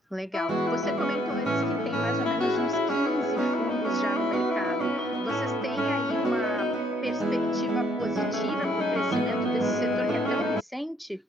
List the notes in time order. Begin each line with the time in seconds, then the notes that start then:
0.34 E4
0.49 E3 G#3 B3 F#4
0.67 E4
0.81 E3 G#3 B3 E4 F#4
0.97 E3 G#3 B3 C#4 F#4
1.16 B3
1.30 E3 G#3 B3 F#4
1.45 A2 E3 A3 C#4 E4
1.63 B3
1.77 E3 A3 C#4 E4
1.92 A2 E3 A3 C#4 E4
2.25 E3 A3 C#4 E4
2.40 C#4 E4 F#4 G#4 C#5
2.58 E4
2.73 C#4 E4 G#4 C#5
2.89 C#4 E4 G#4 C#5
3.07 B3
3.21 C#4 E4 G#4 C#5
3.36 B3 C#4 D#4 F#4 C#5
3.54 E4
3.69 B3 D#4 F#4 C#5
3.85 B3 C#4 D#4 F#4 C#5
4.17 B3 D#4 E4 F#4 C#5
4.32 B3 D#4 F#4 B4
4.50 E4
4.64 B3 D#4 E4 F#4 B4
4.80 B3 C#4 D#4 F#4 B4
4.99 B3
5.13 B3 D#4 F#4 B4
5.28 A2 A3 C#4 E4 A4
5.47 B3
5.61 A3 C#4 E4 A4
5.77 A2 A3 C#4 E4 A4
6.09 A3 C#4 E4 A4
6.25 B3 D#4 F#4 C#5
6.42 D#4
6.56 B3 D#4 F#4 C#5
6.73 B3 D#4 F#4 C#5
7.05 B3 D#4 F#4 C#5
7.20 E3 G#3 B3 E4
7.52 E3 G#3 B3 E4
7.67 E3 G#3 B3 E4
8.00 E3 G#3 B3 E4
8.15 F#3 G#3 A3 C#4 G#4
8.23 A3 G#4
8.32 F#3 A3 C#4 G#4
8.46 F#3 A3 C#4 G#4
8.62 F#3 A3 C#4 E4 G#4
8.70 A3 C#4 G#4
8.78 F#3 A3 C#4 D#4 G#4
8.95 F#3 A3 C#4 G#4
9.10 G#2 E3 F#3 B3 E4 F#4
9.17 F#3 B3 E4 F#4
9.27 F#3 A3 B3 E4 F#4
9.43 F#3 B3 E4 F#4
9.59 G#2 E3 F#3 G#3 B3 E4 F#4
9.67 F#3 B3 E4 F#4
9.75 F#3 B3 E4 F#4
9.92 F#3 B3 E4 F#4
10.08 A2 A3 B3 C#4 E4 A4
10.16 C#4 E4 A4
10.25 A3 C#4 E4 A4
10.40 A3 C#4 D#4 E4 A4
10.56 A2 A3 C#4 E4